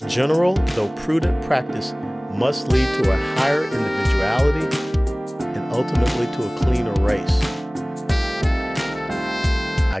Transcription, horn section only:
2.70 D#3 C4 G4
5.39 F3 D4 A4
8.08 D#3 C4 A4

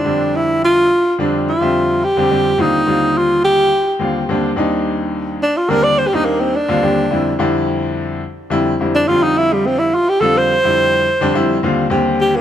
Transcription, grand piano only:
0.04 F2 D3 G3 C4 D4
1.18 F2 D3 G3 C4 D4
1.61 F2 D3 G3 C4 E5
2.17 F2 D3 G3 C4 G4
2.30 F2 D3 G3 C4 G4
2.58 D#2 D3 G3 C4 F4
2.86 D#2 D3 G3 C4 F4
3.99 D#2 D3 G3 C4 F4
4.29 D#2 D3 G3 C4 D4
4.56 D#2 G3 C4 D4 D#4
5.69 D#2 D3 G3 C4 D4
6.13 D#2 G3 C4 D4 D#4
6.69 D#2 D3 G3 C4 F4
6.83 D#2 D3 G3 C4 G4
7.10 F2 D3 G3 C4 E4
7.39 F2 D3 G3 C4 E4
8.50 F2 D3 G3 C4 E4
8.80 F2 D3 G3 C4 E4
9.08 F2 D3 G3 C4 F4
10.20 F2 D3 G3 C4 F4
10.64 F2 D3 G3 C4 E4
11.21 F2 D3 G3 C4 D4
11.34 F2 D3 G3 C4 E4
11.63 D#2 D3 G3 C4 F4
11.90 D#2 D3 G3 C4 G4

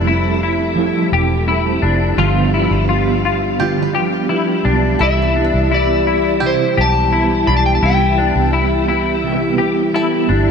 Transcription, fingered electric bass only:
Already playing: F1
1.12 E1
1.83 F1
2.17 G1
2.71 G1
4.65 B1
5.00 C2
5.54 C2
6.78 B1
7.48 B1
7.83 C2
8.36 C2
10.29 G1

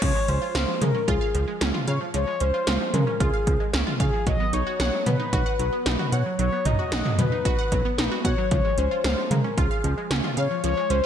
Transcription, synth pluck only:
0.02 F3
0.15 G#3
0.28 C#4
0.42 F4
0.55 F5
0.68 F3
0.81 G#3
0.95 C#4
1.08 F4
1.21 F5
1.34 F3
1.48 G#3
1.61 C#4
1.74 F4
1.88 F5
2.01 F3
2.14 F3
2.27 G#3
2.41 C#4
2.54 F4
2.67 F5
2.80 F3
2.94 G#3
3.07 C#4
3.20 F4
3.33 F5
3.47 F3
3.60 G#3
3.74 C#4
3.87 F4
4.00 F5
4.13 F3
4.27 F#3
4.40 B3
4.53 D#4
4.67 F#4
4.80 F#5
4.93 F#3
5.06 B3
5.20 D#4
5.33 F#4
5.46 F#5
5.59 F#3
5.73 B3
5.86 D#4
5.99 F#4
6.12 F#5
6.26 F#3
6.39 F#3
6.52 B3
6.66 D#4
6.79 F#4
6.92 F#5
7.05 F#3
7.19 B3
7.32 D#4
7.45 F#4
7.59 F#5
7.72 F#3
7.85 B3
7.98 D#4
8.11 F#4
8.25 F#5
8.38 F#3
8.51 F3
8.65 G#3
8.78 C#4
8.91 F4
9.04 F5
9.18 F3
9.31 G#3
9.44 C#4
9.57 F4
9.71 F5
9.84 F3
9.98 G#3
10.11 C#4
10.24 F4
10.37 F5
10.51 F3
10.64 F3
10.77 G#3
10.90 C#4

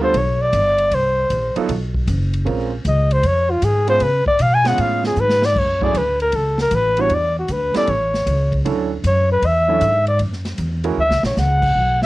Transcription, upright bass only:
Already playing: D2
0.14 B1
0.53 G1
0.91 C2
1.30 A#1
1.56 muted upright bass stroke
1.69 B1
2.07 F#1
2.46 A#1
2.85 C#2
3.23 F2
3.62 G#2
4.00 C#3
4.26 muted upright bass stroke
4.39 B2
4.78 A2
5.17 G#2
5.56 F#2
5.94 D2
6.33 C#2
6.71 A1
7.10 E2
7.49 D2
7.75 muted upright bass stroke
7.88 A1
8.26 C#2
8.65 D2
9.04 F#2
9.42 E2
9.81 G#2
10.19 F#2
10.58 E2
10.97 D2
11.10 C#2
11.23 A#1
11.37 C#2
11.75 B1

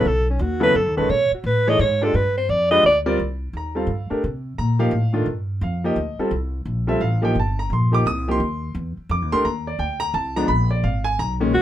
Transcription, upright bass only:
0.05 B1
0.39 D#2
0.75 F#2
0.86 D#2
0.98 B1
1.09 B2
1.31 muted upright bass stroke
1.44 A2
1.79 G#2
2.14 G2
2.49 F2
2.83 D2
3.19 C2
3.53 D#2
3.87 G2
4.11 muted upright bass stroke
4.24 C3
4.59 A#2
4.91 A2
5.26 G2
5.61 F2
5.96 D2
6.19 muted upright bass stroke
6.31 C2
6.65 A#1
7.00 A1
7.35 G1
7.70 A#1
8.06 C2
8.40 D#2
8.75 E2
8.97 muted upright bass stroke
9.09 F2
9.22 D#2
9.33 C2
9.45 D#2
9.79 D2
10.14 C2
10.48 A#1
10.84 G#1
11.19 B1
11.53 D#2

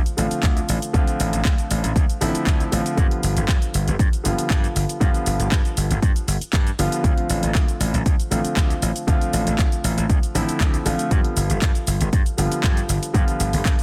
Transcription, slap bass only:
0.18 A1
0.43 D2
0.69 A1
0.94 D2
1.20 A1
1.33 A1
1.45 D2
1.71 A1
1.84 A1
1.96 D2
2.21 A1
2.47 D2
2.73 A1
2.98 G2
3.23 G1
3.37 G1
3.74 G1
3.88 G1
3.99 G2
4.25 G1
4.50 G2
4.76 G1
5.01 G2
5.26 G1
5.39 G1
5.52 G2
5.77 G1
5.90 G1
6.02 G2
6.28 G1
6.41 muted slap bass stroke
6.53 G2
6.79 G1
7.04 D2
7.30 A1
7.43 A1
7.55 D2
7.80 A1
7.94 A1
8.31 A1
8.57 D2
8.82 A1
9.08 D2
9.33 A1
9.46 A1
9.59 D2
9.84 A1
9.97 A1
10.10 D2
10.35 A1
10.48 muted slap bass stroke
10.60 D2
10.86 A1
11.11 G2
11.36 G1
11.50 G1
11.62 G2
11.87 G1
12.01 G1
12.13 G2
12.38 G1
12.64 G2
12.89 G1
13.14 G2
13.40 G1
13.53 G1
13.65 G2

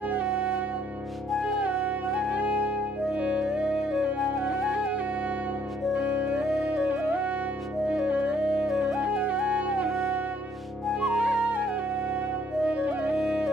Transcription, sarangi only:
Already playing: G#4
0.20 F#4
1.42 G#4
1.65 F#4
2.13 F#4
2.25 G#4
3.08 D#4
3.56 D#4
4.04 C#4
4.51 F#4
4.75 G#4
4.99 F#4
5.95 C#4
6.42 D#4
6.91 C#4
7.15 F#4
7.87 D#4
8.10 C#4
8.34 D#4
8.82 C#4
9.04 G#4
9.30 F#4
9.77 F#4
9.83 D#4
9.91 F#4
10.96 G#4
11.20 A#4
11.26 C#5
11.33 A#4
11.67 G#4
11.78 F#4
12.62 D#4
12.87 C#4
13.10 D#4

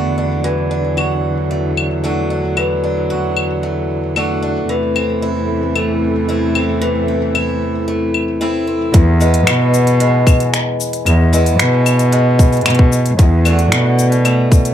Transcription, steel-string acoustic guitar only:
Already playing: E2 A3 D4 F#4
0.18 D4
0.44 E3
0.71 D4
0.97 F#4
1.51 A3
2.04 A3 D4 F#4
2.30 D4
2.57 E3
2.84 D4
3.10 F#4
3.63 A3
4.16 A3 D4 F#4
4.42 D4
4.69 E3
4.96 C4
5.22 E4
5.75 A3
6.29 A3 C4 E4
6.55 C4
6.82 E3
7.08 C4
7.35 E4
7.88 A3
8.41 A3 C4 E4
8.67 C4
8.94 E2
9.20 G#3 B3 E4
10.00 G#3
11.06 E2
11.33 G#3 B3 E4
12.12 G#3
13.19 E2
13.45 A3 D4 F#4
14.25 A3

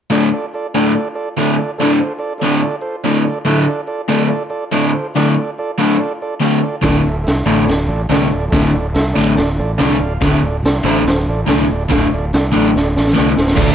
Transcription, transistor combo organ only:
0.10 F4 A4 D5
0.32 F4 A4 D5
0.54 F4 A4 D5
0.74 F4 A4 D5
0.94 F4 A4 D5
1.14 F4 A4 D5
1.38 F4 A4 D5
1.57 F4 A4 D5
1.78 F4 A4 D5
1.98 F4 A4 C5
2.19 F4 A4 D5
2.38 F4 A4 D5
2.61 F4 A4 D5
2.81 F4 A4 C5
3.05 F4 A4 D5
3.24 F4 A4 D5
3.45 F4 A4 E5
3.67 F4 A4 D5
3.87 F4 A4 D5
4.09 F4 A4 D5
4.28 F4 A4 D5
4.50 F4 A4 D5
4.71 F4 A4 D5
4.92 F4 A4 C5
5.14 F4 A4 D5
5.36 F4 A4 D5
5.58 F4 A4 D5
5.79 F4 A4 F5
5.99 F4 A4 D5
6.22 F4 A4 D5
6.43 F4 A4 F5
6.61 F4 A4 D5
6.83 F4 A4 D5
7.02 F4 A4 E5
7.23 F4 A4 E5
7.45 F4 A4 D5
7.65 F4 A4 D5
7.88 F4 A4 D5
8.10 F4 A4 D5
8.31 F4 A4 D5
8.50 F4 A4 E5
8.73 F4 A4 D5
8.93 F4 A4 E5
9.13 F4 A4 D5
9.35 F4 A4 D5
9.59 F4 A4 D5
9.78 F4 A4 D5 F5
10.00 F4 A4 D5
10.23 F4 A4 E5
10.45 F4 A4 D5
10.65 F4 A4 D5
10.83 F4 A4 C5
11.07 F4 A4 C5
11.28 F4 A4 D5
11.48 F4 A4 D5
11.70 F4 A4 D5
11.91 F4 A4 F5
12.13 F4 A4 D5
12.34 F4 A4 D5
12.55 F4 A4 D5
12.76 F4 A4 D5
12.96 F4 A4 D5
13.17 F4 A4 D5
13.37 F4 A4 C5
13.56 F4 A4 D5

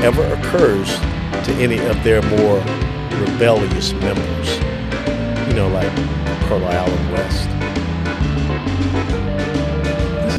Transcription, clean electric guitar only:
2.37 F#4
2.66 A4
3.11 F4
3.26 F#4
3.57 F#4
3.68 G4
4.03 A#4
4.17 C5
4.48 A#4
4.62 C5
4.92 D5
5.53 C#5
5.83 B4
9.13 A#4
9.28 D5
9.43 A#4
9.59 D5
9.73 A#4
9.87 D5
10.01 A#4
10.17 D5
10.32 B4

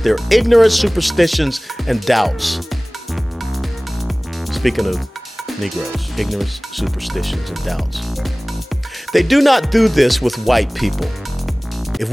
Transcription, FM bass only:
Already playing: C2
0.18 A#1
0.54 E2
0.77 D2
2.25 C2
2.39 E2
3.08 E2
3.41 C2
3.87 A#1
4.23 E2
4.47 D2
4.93 C2
5.95 G1
6.08 A#1
6.77 A#1
7.10 G1
7.33 G2
7.56 F1
7.93 A#1
8.16 A1
9.64 G1
9.77 A#1
10.47 A#1
10.79 G1
11.02 G2
11.25 F1
11.62 A#1
11.85 A1

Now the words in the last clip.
their ignorant superstitions and doubts. Speaking of Negroes, ignorance, superstitions, and doubts. They do not do this with white people. If